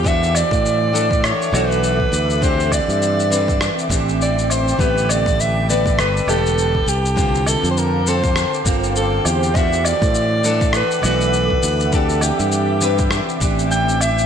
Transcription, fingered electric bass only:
X:1
M:4/4
L:1/16
Q:"Swing 16ths" 1/4=101
K:Edor
V:1 name="Fingered electric bass" clef=bass
E,,2 z A,,4- A,, z2 B,,,3 z D,,2- | D,,2 z G,,4- G,, z2 A,,,4- A,,, z | A,,,8 G,,, z E,,,3 z =C,,2- | =C,,2 z =F,,4- F,, z2 G,,,3 z E,,2- |
E,,2 z A,,4- A,, z2 B,,,3 z D,,2- | D,,2 z G,,4- G,, z2 A,,,4- A,,, z |]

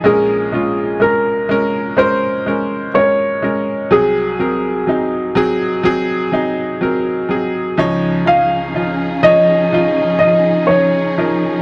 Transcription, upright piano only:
X:1
M:4/4
L:1/8
Q:1/4=62
K:Db
V:1 name="Upright piano"
[A,DB] [A,DF] [A,DB] [A,DB] [A,DB] [A,DB] [A,DB] [A,DB] | [G,CA] [G,CB] [G,CE] [G,CA] [G,CA] [G,CE] [G,CB] [G,CA] | [F,Ed] [F,Ee] [F,EF] [F,Ed] [F,EF] [F,EF] [F,Ed] [F,EB] |]
V:2 name="Upright piano" clef=bass
[B,,,B,,]8 | [C,,C,]8 | [D,,D,]8 |]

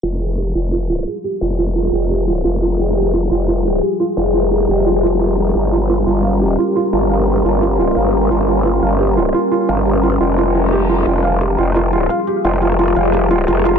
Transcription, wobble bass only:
X:1
M:4/4
L:1/8
Q:1/4=174
K:Fm
V:1 name="Wobble bass" clef=bass
F,,,3 F,,,3 z2 | F,,,3 F,,,3 F,,,2 | F,,,3 F,,,3 z2 | F,,,3 F,,,4- F,,, |
G,,,3 G,,,3 z2 | G,,,3 G,,,3 G,,,2 | G,,,3 G,,,3 z2 | G,,,3 F,,,4- F,,, |
F,,,3 F,,,3 z2 | F,,,3 F,,,3 F,,,2 |]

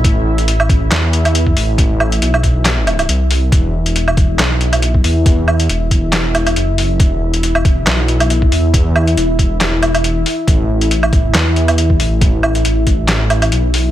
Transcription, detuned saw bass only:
X:1
M:4/4
L:1/8
Q:"Swing 16ths" 1/4=138
K:Ador
V:1 name="Detuned saw bass" clef=bass
A,,,4 E,,3 A,,,- | A,,,2 B,,,4 C,,2 | E,,,4 B,,,3 E,,- | E,,2 E,,,4 F,,,2 |
E,,,4 B,,,3 E,,- | E,,2 E,,,2 E,,,3 z | A,,,4 E,,3 A,,,- | A,,,2 A,,,4 B,,,2 |]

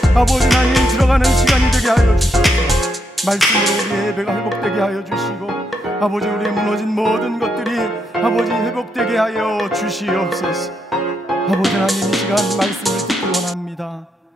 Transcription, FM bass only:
X:1
M:4/4
L:1/16
Q:1/4=124
K:Bbm
V:1 name="FM bass" clef=bass
F,,,3 F,,, z2 E,,, z2 F,,,3 F,,,3 z | F,,,3 F,,, z2 E,,, z8 z | z16 | z16 |
z16 | z16 | z16 |]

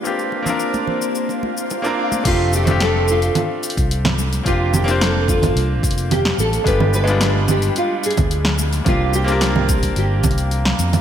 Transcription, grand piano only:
X:1
M:4/4
L:1/16
Q:1/4=109
K:F
V:1 name="Grand piano"
[B,CDFG]3 [B,CDFB]8- [B,CDFB]2 [B,CDFB]3 | [A,CDFG]3 [A,CDFG]12- [A,CDFG] | [B,CDFG]3 [B,CDFc]12- [B,CDFc] | [_A,=B,DFG]3 [G,A,B,DF]12- [G,A,B,DF] |
[B,CDFG]3 [B,CDFB]12- [B,CDFB] |]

